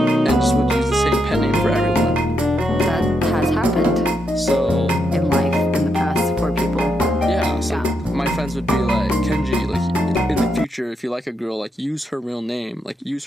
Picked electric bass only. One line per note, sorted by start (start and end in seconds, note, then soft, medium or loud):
0.00 0.25 B2 medium
0.29 1.27 C#2 medium
1.33 1.92 G#1 loud
1.95 2.95 E1 medium
3.01 3.60 F1 medium
3.64 4.63 A#1 medium
4.69 5.28 F2 medium
5.32 6.31 F2 medium
6.37 6.96 A#1 loud
7.00 7.99 D#2 medium
8.05 8.65 A#1 medium
8.69 9.68 C2 medium
9.73 10.13 F2 medium
10.16 10.35 C2 medium
10.37 10.64 A#1 medium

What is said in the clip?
and just would use the same pet name for everyone. That has happened So, in life in the past for people. Yeah, so Yeah. my friends would be like, "Kenji, like in the future if you like a girl, like use her real name, like use